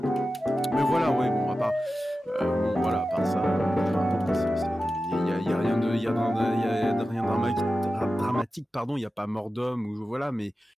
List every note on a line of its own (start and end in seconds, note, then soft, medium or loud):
0.03 0.21 C#3 medium
0.03 0.21 G#3 medium
0.03 0.21 B3 medium
0.03 0.21 F4 medium
0.03 0.21 G4 medium
0.03 0.37 F#5 loud
0.40 0.58 E5 medium
0.45 0.64 C3 medium
0.45 0.64 A3 medium
0.45 0.64 D4 medium
0.45 0.64 E4 medium
0.45 0.64 G4 medium
0.57 0.73 F#5 medium
0.72 0.84 C3 medium
0.72 0.84 A3 medium
0.72 0.84 D4 medium
0.72 0.84 E4 medium
0.72 0.84 G4 medium
0.72 1.04 A5 loud
0.88 1.01 C3 medium
0.88 1.01 A3 medium
0.88 1.01 D4 medium
0.88 1.00 E4 medium
0.88 1.01 G4 medium
1.06 1.18 C3 medium
1.06 1.18 A3 medium
1.06 1.18 D4 medium
1.06 1.18 E4 medium
1.06 1.18 G4 loud
1.06 1.53 F#5 loud
1.22 1.57 C3 medium
1.22 1.57 A3 medium
1.22 1.57 D4 medium
1.22 1.57 E4 medium
1.22 1.57 G4 medium
1.57 1.88 D#5 loud
1.86 1.93 C#5 medium
1.91 2.25 D5 medium
2.25 2.77 C5 medium
2.40 2.65 F2 medium
2.40 2.65 A3 medium
2.40 2.65 C4 medium
2.40 2.65 D#4 medium
2.40 2.65 G4 medium
2.75 2.92 F2 medium
2.75 2.92 A3 medium
2.75 2.92 C4 medium
2.75 2.92 D#4 medium
2.75 2.93 G4 medium
2.75 3.10 F#5 loud
3.09 3.27 E5 medium
3.17 3.35 G2 medium
3.17 3.35 F#3 medium
3.17 3.36 B3 medium
3.17 3.36 C#4 medium
3.17 3.35 D4 medium
3.17 3.35 A4 medium
3.25 3.59 F#5 medium
3.43 3.55 G2 medium
3.43 3.55 F#3 medium
3.43 3.55 B3 medium
3.43 3.55 C#4 medium
3.43 3.55 D4 medium
3.43 3.55 A4 medium
3.59 3.72 G2 medium
3.59 3.72 F#3 medium
3.59 3.72 B3 medium
3.59 3.72 C#4 medium
3.59 3.72 D4 medium
3.59 3.72 A4 medium
3.59 3.92 G5 medium
3.76 3.89 G2 medium
3.76 3.89 F#3 medium
3.76 3.89 B3 medium
3.76 3.89 C#4 medium
3.76 3.89 D4 medium
3.76 3.89 A4 loud
3.93 4.28 G2 medium
3.93 4.28 F#3 medium
3.93 4.27 B3 medium
3.93 4.28 C#4 medium
3.93 4.27 D4 medium
3.93 4.27 A4 medium
3.93 4.25 F#5 loud
4.27 4.82 E2 medium
4.27 4.82 G3 medium
4.27 4.82 B3 medium
4.27 4.82 D4 medium
4.27 4.82 F#4 medium
4.27 4.82 A4 medium
4.27 4.64 E5 medium
4.62 4.78 G5 medium
4.79 5.43 A5 medium
5.12 5.36 F3 medium
5.12 5.36 C4 medium
5.12 5.36 D#4 medium
5.12 5.36 G4 medium
5.12 5.36 A4 medium
5.46 5.63 F3 medium
5.46 5.63 C4 medium
5.46 5.63 D#4 medium
5.46 5.63 G4 medium
5.46 5.63 A4 medium
5.64 5.93 A#2 medium
5.64 5.94 C4 medium
5.64 5.94 D4 medium
5.64 5.93 F4 medium
5.64 5.94 G4 loud
6.06 6.30 A#2 medium
6.06 6.30 C4 medium
6.06 6.30 D4 medium
6.06 6.30 F4 medium
6.06 6.30 A4 medium
6.15 6.34 F5 medium
6.32 6.68 G5 medium
6.39 6.69 A#2 medium
6.39 6.69 C4 medium
6.39 6.69 D4 medium
6.39 6.69 F4 medium
6.39 6.69 G4 medium
6.66 7.00 F5 medium
6.82 6.99 A#2 medium
6.82 6.99 C4 medium
6.82 6.99 D4 medium
6.82 6.99 F4 medium
6.82 6.99 G4 medium
7.16 7.35 G5 medium
7.23 7.47 G2 medium
7.23 7.47 B3 medium
7.23 7.47 D4 medium
7.23 7.48 F4 medium
7.23 7.48 G#4 medium
7.33 7.69 G#5 medium
7.57 7.87 G2 medium
7.57 7.87 B3 medium
7.57 7.87 D4 medium
7.57 7.87 F4 medium
7.57 7.87 G#4 medium
7.67 8.01 G5 medium
8.00 8.24 G2 medium
8.00 8.24 B3 medium
8.00 8.24 D4 medium
8.00 8.24 F4 medium
8.00 8.24 G#4 medium
8.18 8.36 B5 medium
8.34 8.42 C3 medium
8.34 8.42 A#3 medium
8.34 8.42 D4 medium
8.34 8.42 D#4 medium
8.34 8.42 G4 medium
8.34 8.42 C6 loud